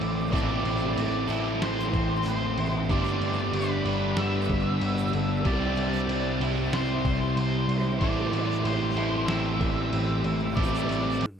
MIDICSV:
0, 0, Header, 1, 7, 480
1, 0, Start_track
1, 0, Key_signature, 0, "minor"
1, 0, Tempo, 641026
1, 243, Time_signature, 4, 2, 24, 8
1, 8431, End_track
2, 0, Start_track
2, 0, Title_t, "Lead electric guitar"
2, 0, Program_c, 0, 29
2, 0, Note_on_c, 0, 74, 104
2, 213, Note_off_c, 0, 74, 0
2, 244, Note_on_c, 0, 74, 84
2, 934, Note_off_c, 0, 74, 0
2, 1219, Note_on_c, 0, 72, 84
2, 1693, Note_off_c, 0, 72, 0
2, 1702, Note_on_c, 0, 72, 73
2, 2028, Note_off_c, 0, 72, 0
2, 2176, Note_on_c, 0, 74, 96
2, 2657, Note_on_c, 0, 71, 89
2, 2664, Note_off_c, 0, 74, 0
2, 3130, Note_on_c, 0, 76, 105
2, 3144, Note_off_c, 0, 71, 0
2, 4086, Note_off_c, 0, 76, 0
2, 4089, Note_on_c, 0, 74, 80
2, 4776, Note_off_c, 0, 74, 0
2, 5047, Note_on_c, 0, 72, 78
2, 5512, Note_off_c, 0, 72, 0
2, 5521, Note_on_c, 0, 72, 67
2, 5856, Note_off_c, 0, 72, 0
2, 5981, Note_on_c, 0, 74, 92
2, 6470, Note_on_c, 0, 72, 85
2, 6486, Note_off_c, 0, 74, 0
2, 6937, Note_on_c, 0, 76, 99
2, 6970, Note_off_c, 0, 72, 0
2, 7901, Note_off_c, 0, 76, 0
2, 7904, Note_on_c, 0, 74, 86
2, 8431, Note_off_c, 0, 74, 0
2, 8431, End_track
3, 0, Start_track
3, 0, Title_t, "Clean electric guitar"
3, 0, Program_c, 1, 27
3, 0, Note_on_c, 1, 60, 67
3, 8, Note_on_c, 1, 64, 67
3, 240, Note_off_c, 1, 60, 0
3, 249, Note_on_c, 1, 60, 72
3, 722, Note_off_c, 1, 60, 0
3, 731, Note_on_c, 1, 60, 60
3, 960, Note_off_c, 1, 64, 0
3, 969, Note_on_c, 1, 64, 67
3, 1200, Note_off_c, 1, 60, 0
3, 1209, Note_on_c, 1, 60, 75
3, 1445, Note_off_c, 1, 60, 0
3, 1454, Note_on_c, 1, 60, 72
3, 1680, Note_off_c, 1, 60, 0
3, 1689, Note_on_c, 1, 60, 67
3, 1919, Note_off_c, 1, 64, 0
3, 1928, Note_on_c, 1, 64, 66
3, 2166, Note_off_c, 1, 60, 0
3, 2166, Note_off_c, 1, 64, 0
3, 2173, Note_on_c, 1, 55, 67
3, 2649, Note_off_c, 1, 55, 0
3, 2652, Note_on_c, 1, 55, 60
3, 2888, Note_on_c, 1, 62, 71
3, 3129, Note_on_c, 1, 59, 76
3, 3368, Note_off_c, 1, 55, 0
3, 3370, Note_on_c, 1, 55, 68
3, 3607, Note_off_c, 1, 59, 0
3, 3616, Note_on_c, 1, 59, 76
3, 3841, Note_off_c, 1, 62, 0
3, 3850, Note_on_c, 1, 62, 62
3, 4085, Note_off_c, 1, 55, 0
3, 4087, Note_off_c, 1, 62, 0
3, 4088, Note_on_c, 1, 55, 72
3, 4090, Note_off_c, 1, 59, 0
3, 4564, Note_off_c, 1, 55, 0
3, 4567, Note_on_c, 1, 55, 67
3, 4805, Note_on_c, 1, 64, 65
3, 5041, Note_on_c, 1, 60, 75
3, 5279, Note_off_c, 1, 55, 0
3, 5282, Note_on_c, 1, 55, 69
3, 5519, Note_off_c, 1, 60, 0
3, 5522, Note_on_c, 1, 60, 75
3, 5753, Note_off_c, 1, 64, 0
3, 5756, Note_on_c, 1, 64, 68
3, 5995, Note_off_c, 1, 55, 0
3, 5998, Note_on_c, 1, 55, 71
3, 6481, Note_off_c, 1, 55, 0
3, 6484, Note_on_c, 1, 55, 57
3, 6715, Note_off_c, 1, 64, 0
3, 6718, Note_on_c, 1, 64, 68
3, 6961, Note_off_c, 1, 60, 0
3, 6964, Note_on_c, 1, 60, 71
3, 7198, Note_off_c, 1, 55, 0
3, 7201, Note_on_c, 1, 55, 71
3, 7433, Note_off_c, 1, 60, 0
3, 7441, Note_on_c, 1, 60, 63
3, 7673, Note_off_c, 1, 64, 0
3, 7682, Note_on_c, 1, 64, 68
3, 7917, Note_off_c, 1, 55, 0
3, 7920, Note_on_c, 1, 55, 69
3, 8400, Note_off_c, 1, 55, 0
3, 8403, Note_on_c, 1, 55, 61
3, 8431, Note_off_c, 1, 55, 0
3, 8431, Note_off_c, 1, 60, 0
3, 8431, Note_off_c, 1, 64, 0
3, 8431, End_track
4, 0, Start_track
4, 0, Title_t, "Overdriven electric guitar"
4, 0, Program_c, 2, 29
4, 0, Note_on_c, 2, 45, 72
4, 0, Note_on_c, 2, 52, 81
4, 0, Note_on_c, 2, 60, 78
4, 0, Note_on_c, 2, 64, 85
4, 0, Note_on_c, 2, 69, 80
4, 224, Note_off_c, 2, 45, 0
4, 230, Note_off_c, 2, 64, 0
4, 231, Note_off_c, 2, 60, 0
4, 232, Note_off_c, 2, 52, 0
4, 233, Note_on_c, 2, 45, 93
4, 241, Note_on_c, 2, 52, 97
4, 242, Note_on_c, 2, 60, 85
4, 249, Note_off_c, 2, 69, 0
4, 250, Note_on_c, 2, 64, 105
4, 252, Note_on_c, 2, 69, 102
4, 944, Note_off_c, 2, 45, 0
4, 948, Note_off_c, 2, 52, 0
4, 949, Note_off_c, 2, 60, 0
4, 952, Note_off_c, 2, 64, 0
4, 953, Note_off_c, 2, 69, 0
4, 956, Note_on_c, 2, 69, 93
4, 965, Note_on_c, 2, 64, 77
4, 967, Note_on_c, 2, 60, 78
4, 973, Note_on_c, 2, 52, 75
4, 974, Note_on_c, 2, 45, 72
4, 2146, Note_off_c, 2, 69, 0
4, 2150, Note_off_c, 2, 64, 0
4, 2151, Note_off_c, 2, 60, 0
4, 2154, Note_off_c, 2, 52, 0
4, 2155, Note_off_c, 2, 45, 0
4, 2165, Note_on_c, 2, 43, 88
4, 2168, Note_on_c, 2, 50, 103
4, 2172, Note_on_c, 2, 55, 99
4, 2176, Note_on_c, 2, 59, 94
4, 2178, Note_on_c, 2, 62, 107
4, 2183, Note_on_c, 2, 67, 99
4, 2870, Note_off_c, 2, 43, 0
4, 2871, Note_off_c, 2, 50, 0
4, 2875, Note_off_c, 2, 59, 0
4, 2877, Note_off_c, 2, 62, 0
4, 2884, Note_off_c, 2, 67, 0
4, 2887, Note_on_c, 2, 67, 85
4, 2890, Note_on_c, 2, 62, 80
4, 2894, Note_on_c, 2, 59, 85
4, 2896, Note_off_c, 2, 55, 0
4, 2899, Note_on_c, 2, 55, 72
4, 2901, Note_on_c, 2, 50, 81
4, 2903, Note_on_c, 2, 43, 73
4, 4072, Note_off_c, 2, 62, 0
4, 4074, Note_off_c, 2, 59, 0
4, 4075, Note_off_c, 2, 50, 0
4, 4078, Note_on_c, 2, 48, 93
4, 4079, Note_off_c, 2, 43, 0
4, 4083, Note_off_c, 2, 55, 0
4, 4086, Note_on_c, 2, 55, 94
4, 4089, Note_on_c, 2, 60, 103
4, 4097, Note_on_c, 2, 64, 98
4, 4100, Note_off_c, 2, 67, 0
4, 4103, Note_on_c, 2, 67, 110
4, 4786, Note_off_c, 2, 48, 0
4, 4799, Note_off_c, 2, 67, 0
4, 4802, Note_on_c, 2, 67, 91
4, 4806, Note_off_c, 2, 64, 0
4, 4809, Note_on_c, 2, 64, 84
4, 4812, Note_off_c, 2, 55, 0
4, 4812, Note_off_c, 2, 60, 0
4, 4815, Note_on_c, 2, 55, 82
4, 4815, Note_on_c, 2, 60, 83
4, 4821, Note_on_c, 2, 48, 70
4, 5993, Note_off_c, 2, 48, 0
4, 5996, Note_off_c, 2, 55, 0
4, 5996, Note_on_c, 2, 45, 89
4, 5999, Note_on_c, 2, 52, 95
4, 6003, Note_off_c, 2, 60, 0
4, 6006, Note_on_c, 2, 60, 102
4, 6007, Note_off_c, 2, 64, 0
4, 6010, Note_on_c, 2, 64, 102
4, 6012, Note_off_c, 2, 67, 0
4, 6015, Note_on_c, 2, 69, 108
4, 6710, Note_off_c, 2, 69, 0
4, 6713, Note_on_c, 2, 69, 87
4, 6717, Note_off_c, 2, 64, 0
4, 6720, Note_on_c, 2, 64, 86
4, 6722, Note_off_c, 2, 60, 0
4, 6725, Note_on_c, 2, 60, 79
4, 6727, Note_off_c, 2, 52, 0
4, 6730, Note_on_c, 2, 52, 74
4, 6731, Note_off_c, 2, 45, 0
4, 6734, Note_on_c, 2, 45, 72
4, 7906, Note_off_c, 2, 64, 0
4, 7907, Note_off_c, 2, 45, 0
4, 7908, Note_off_c, 2, 52, 0
4, 7909, Note_off_c, 2, 60, 0
4, 7916, Note_on_c, 2, 45, 93
4, 7917, Note_on_c, 2, 52, 99
4, 7923, Note_on_c, 2, 60, 98
4, 7928, Note_on_c, 2, 64, 99
4, 7930, Note_off_c, 2, 69, 0
4, 7933, Note_on_c, 2, 69, 108
4, 8431, Note_off_c, 2, 45, 0
4, 8431, Note_off_c, 2, 52, 0
4, 8431, Note_off_c, 2, 60, 0
4, 8431, Note_off_c, 2, 64, 0
4, 8431, Note_off_c, 2, 69, 0
4, 8431, End_track
5, 0, Start_track
5, 0, Title_t, "Overdriven electric guitar"
5, 0, Program_c, 3, 29
5, 0, Note_on_c, 3, 45, 104
5, 0, Note_on_c, 3, 52, 108
5, 0, Note_on_c, 3, 57, 113
5, 0, Note_on_c, 3, 60, 111
5, 0, Note_on_c, 3, 64, 109
5, 225, Note_off_c, 3, 45, 0
5, 230, Note_off_c, 3, 52, 0
5, 238, Note_off_c, 3, 60, 0
5, 242, Note_off_c, 3, 64, 0
5, 255, Note_off_c, 3, 57, 0
5, 258, Note_on_c, 3, 57, 102
5, 2157, Note_off_c, 3, 57, 0
5, 6005, Note_on_c, 3, 57, 101
5, 7922, Note_off_c, 3, 57, 0
5, 7925, Note_on_c, 3, 57, 102
5, 8431, Note_off_c, 3, 57, 0
5, 8431, End_track
6, 0, Start_track
6, 0, Title_t, "Picked electric bass"
6, 0, Program_c, 4, 34
6, 9, Note_on_c, 4, 33, 83
6, 237, Note_off_c, 4, 33, 0
6, 241, Note_on_c, 4, 33, 102
6, 473, Note_off_c, 4, 33, 0
6, 484, Note_on_c, 4, 33, 84
6, 715, Note_off_c, 4, 33, 0
6, 727, Note_on_c, 4, 33, 81
6, 956, Note_off_c, 4, 33, 0
6, 965, Note_on_c, 4, 33, 92
6, 1195, Note_off_c, 4, 33, 0
6, 1211, Note_on_c, 4, 33, 90
6, 1439, Note_off_c, 4, 33, 0
6, 1447, Note_on_c, 4, 33, 83
6, 1677, Note_off_c, 4, 33, 0
6, 1692, Note_on_c, 4, 33, 86
6, 1919, Note_off_c, 4, 33, 0
6, 1937, Note_on_c, 4, 33, 81
6, 2162, Note_off_c, 4, 33, 0
6, 2167, Note_on_c, 4, 31, 95
6, 2396, Note_off_c, 4, 31, 0
6, 2405, Note_on_c, 4, 31, 86
6, 2636, Note_off_c, 4, 31, 0
6, 2641, Note_on_c, 4, 31, 86
6, 2874, Note_off_c, 4, 31, 0
6, 2886, Note_on_c, 4, 31, 96
6, 3116, Note_off_c, 4, 31, 0
6, 3123, Note_on_c, 4, 31, 86
6, 3354, Note_off_c, 4, 31, 0
6, 3367, Note_on_c, 4, 31, 84
6, 3596, Note_off_c, 4, 31, 0
6, 3604, Note_on_c, 4, 31, 95
6, 3835, Note_off_c, 4, 31, 0
6, 3849, Note_on_c, 4, 31, 89
6, 4077, Note_off_c, 4, 31, 0
6, 4085, Note_on_c, 4, 36, 101
6, 4310, Note_off_c, 4, 36, 0
6, 4315, Note_on_c, 4, 36, 92
6, 4550, Note_off_c, 4, 36, 0
6, 4555, Note_on_c, 4, 36, 87
6, 4790, Note_off_c, 4, 36, 0
6, 4795, Note_on_c, 4, 36, 91
6, 5025, Note_off_c, 4, 36, 0
6, 5030, Note_on_c, 4, 36, 84
6, 5267, Note_off_c, 4, 36, 0
6, 5279, Note_on_c, 4, 36, 89
6, 5512, Note_off_c, 4, 36, 0
6, 5515, Note_on_c, 4, 36, 93
6, 5745, Note_off_c, 4, 36, 0
6, 5750, Note_on_c, 4, 36, 85
6, 5987, Note_off_c, 4, 36, 0
6, 5993, Note_on_c, 4, 33, 94
6, 6229, Note_off_c, 4, 33, 0
6, 6233, Note_on_c, 4, 33, 80
6, 6469, Note_off_c, 4, 33, 0
6, 6472, Note_on_c, 4, 33, 87
6, 6701, Note_off_c, 4, 33, 0
6, 6705, Note_on_c, 4, 33, 87
6, 6944, Note_off_c, 4, 33, 0
6, 6950, Note_on_c, 4, 33, 96
6, 7187, Note_off_c, 4, 33, 0
6, 7194, Note_on_c, 4, 33, 89
6, 7429, Note_off_c, 4, 33, 0
6, 7440, Note_on_c, 4, 33, 97
6, 7671, Note_off_c, 4, 33, 0
6, 7675, Note_on_c, 4, 33, 81
6, 7909, Note_off_c, 4, 33, 0
6, 7915, Note_on_c, 4, 33, 95
6, 8149, Note_off_c, 4, 33, 0
6, 8162, Note_on_c, 4, 33, 79
6, 8393, Note_off_c, 4, 33, 0
6, 8401, Note_on_c, 4, 33, 86
6, 8431, Note_off_c, 4, 33, 0
6, 8431, End_track
7, 0, Start_track
7, 0, Title_t, "Drums"
7, 10, Note_on_c, 9, 49, 56
7, 85, Note_off_c, 9, 49, 0
7, 243, Note_on_c, 9, 36, 112
7, 245, Note_on_c, 9, 49, 78
7, 318, Note_off_c, 9, 36, 0
7, 320, Note_off_c, 9, 49, 0
7, 489, Note_on_c, 9, 49, 59
7, 564, Note_off_c, 9, 49, 0
7, 731, Note_on_c, 9, 49, 81
7, 806, Note_off_c, 9, 49, 0
7, 973, Note_on_c, 9, 49, 55
7, 1048, Note_off_c, 9, 49, 0
7, 1213, Note_on_c, 9, 38, 110
7, 1213, Note_on_c, 9, 49, 86
7, 1288, Note_off_c, 9, 38, 0
7, 1288, Note_off_c, 9, 49, 0
7, 1448, Note_on_c, 9, 36, 88
7, 1449, Note_on_c, 9, 49, 60
7, 1523, Note_off_c, 9, 36, 0
7, 1524, Note_off_c, 9, 49, 0
7, 1691, Note_on_c, 9, 49, 71
7, 1766, Note_off_c, 9, 49, 0
7, 1929, Note_on_c, 9, 49, 58
7, 2004, Note_off_c, 9, 49, 0
7, 2167, Note_on_c, 9, 49, 74
7, 2168, Note_on_c, 9, 36, 103
7, 2242, Note_off_c, 9, 49, 0
7, 2243, Note_off_c, 9, 36, 0
7, 2408, Note_on_c, 9, 49, 55
7, 2483, Note_off_c, 9, 49, 0
7, 2647, Note_on_c, 9, 49, 76
7, 2722, Note_off_c, 9, 49, 0
7, 2887, Note_on_c, 9, 49, 52
7, 2962, Note_off_c, 9, 49, 0
7, 3121, Note_on_c, 9, 38, 113
7, 3121, Note_on_c, 9, 49, 73
7, 3196, Note_off_c, 9, 38, 0
7, 3196, Note_off_c, 9, 49, 0
7, 3366, Note_on_c, 9, 36, 86
7, 3366, Note_on_c, 9, 49, 54
7, 3441, Note_off_c, 9, 36, 0
7, 3441, Note_off_c, 9, 49, 0
7, 3605, Note_on_c, 9, 49, 77
7, 3680, Note_off_c, 9, 49, 0
7, 3843, Note_on_c, 9, 49, 55
7, 3918, Note_off_c, 9, 49, 0
7, 4082, Note_on_c, 9, 49, 76
7, 4084, Note_on_c, 9, 36, 107
7, 4157, Note_off_c, 9, 49, 0
7, 4158, Note_off_c, 9, 36, 0
7, 4323, Note_on_c, 9, 49, 58
7, 4398, Note_off_c, 9, 49, 0
7, 4562, Note_on_c, 9, 49, 83
7, 4637, Note_off_c, 9, 49, 0
7, 4801, Note_on_c, 9, 49, 59
7, 4876, Note_off_c, 9, 49, 0
7, 5040, Note_on_c, 9, 38, 105
7, 5040, Note_on_c, 9, 49, 84
7, 5115, Note_off_c, 9, 38, 0
7, 5115, Note_off_c, 9, 49, 0
7, 5279, Note_on_c, 9, 36, 82
7, 5279, Note_on_c, 9, 49, 62
7, 5354, Note_off_c, 9, 36, 0
7, 5354, Note_off_c, 9, 49, 0
7, 5520, Note_on_c, 9, 49, 77
7, 5595, Note_off_c, 9, 49, 0
7, 5759, Note_on_c, 9, 49, 55
7, 5834, Note_off_c, 9, 49, 0
7, 5997, Note_on_c, 9, 36, 110
7, 5997, Note_on_c, 9, 49, 71
7, 6071, Note_off_c, 9, 36, 0
7, 6072, Note_off_c, 9, 49, 0
7, 6239, Note_on_c, 9, 49, 57
7, 6314, Note_off_c, 9, 49, 0
7, 6479, Note_on_c, 9, 49, 74
7, 6554, Note_off_c, 9, 49, 0
7, 6715, Note_on_c, 9, 49, 50
7, 6790, Note_off_c, 9, 49, 0
7, 6952, Note_on_c, 9, 38, 114
7, 6952, Note_on_c, 9, 49, 74
7, 7027, Note_off_c, 9, 38, 0
7, 7027, Note_off_c, 9, 49, 0
7, 7195, Note_on_c, 9, 36, 85
7, 7195, Note_on_c, 9, 49, 62
7, 7270, Note_off_c, 9, 36, 0
7, 7270, Note_off_c, 9, 49, 0
7, 7434, Note_on_c, 9, 49, 75
7, 7509, Note_off_c, 9, 49, 0
7, 7670, Note_on_c, 9, 49, 54
7, 7745, Note_off_c, 9, 49, 0
7, 7913, Note_on_c, 9, 49, 73
7, 7915, Note_on_c, 9, 36, 116
7, 7988, Note_off_c, 9, 49, 0
7, 7990, Note_off_c, 9, 36, 0
7, 8155, Note_on_c, 9, 49, 57
7, 8230, Note_off_c, 9, 49, 0
7, 8392, Note_on_c, 9, 49, 75
7, 8431, Note_off_c, 9, 49, 0
7, 8431, End_track
0, 0, End_of_file